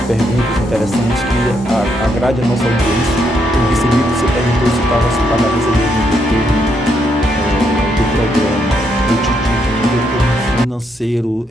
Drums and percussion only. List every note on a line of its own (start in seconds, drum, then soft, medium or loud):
0.00 open hi-hat soft
0.19 snare loud
0.19 open hi-hat medium
0.38 kick medium
0.38 open hi-hat soft
0.56 kick loud
0.56 open hi-hat medium
0.74 open hi-hat medium
0.93 snare loud
0.93 open hi-hat medium
1.12 kick medium
1.12 open hi-hat medium
1.30 kick loud
1.30 open hi-hat medium
1.50 open hi-hat soft
1.68 snare loud
1.68 open hi-hat medium
1.86 kick medium
1.86 open hi-hat medium
2.04 kick loud
2.04 snare medium
2.42 snare medium
2.62 snare medium
2.79 kick loud
2.79 crash loud
2.99 crash medium
3.07 kick medium
3.17 snare loud
3.17 crash medium
3.35 kick medium
3.35 crash medium
3.54 kick loud
3.54 crash medium
3.72 kick loud
3.72 crash medium
3.91 snare loud
3.91 crash medium
4.09 crash medium
4.28 kick loud
4.28 crash loud
4.46 crash medium
4.55 kick medium
4.65 snare loud
4.65 crash medium
4.83 kick medium
4.83 crash medium
5.01 kick loud
5.01 crash medium
5.20 kick medium
5.20 crash medium
5.38 snare loud
5.38 crash loud
5.56 crash medium
5.75 kick loud
5.75 crash loud
5.94 crash medium
6.02 kick medium
6.11 snare loud
6.11 crash loud
6.29 kick medium
6.29 crash medium
6.48 kick loud
6.48 crash medium
6.66 kick medium
6.66 crash medium
6.86 snare loud
6.86 crash medium
7.04 crash medium
7.23 kick loud
7.23 crash medium
7.42 crash medium
7.51 kick medium
7.60 snare loud
7.60 crash medium
7.78 kick medium
7.78 crash medium
7.97 kick loud
7.97 crash medium
8.15 kick medium
8.15 crash medium
8.34 snare loud
8.34 crash medium
8.53 crash medium
8.71 kick loud
8.71 crash loud
8.90 crash medium
8.99 kick loud
9.08 snare loud
9.08 crash loud
9.27 kick medium
9.27 crash medium
9.45 kick loud
9.45 crash medium
9.64 kick medium
9.64 crash medium
9.83 snare loud
9.83 crash medium
10.02 crash medium
10.20 kick loud
10.20 crash loud
10.39 crash medium
10.48 kick medium
10.57 snare loud
10.57 crash medium